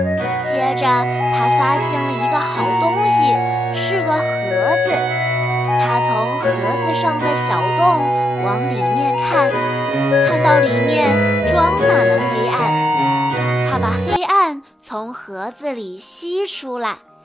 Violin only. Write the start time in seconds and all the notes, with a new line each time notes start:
1.00 D#5
1.80 E5
2.57 F#5
3.35 C#5
4.13 F#5
5.67 D#5
6.46 C#5
7.22 D#5
8.01 B4
9.55 D#5
10.30 B4
11.82 C#5
12.60 F#5
13.37 D#5
13.75 B4
14.13 C#5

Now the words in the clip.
接着，他发现了一个好东西，是个盒子。他从盒子上的小洞往里面看，看到里面装满了黑暗。他把黑暗从盒子里吸出来，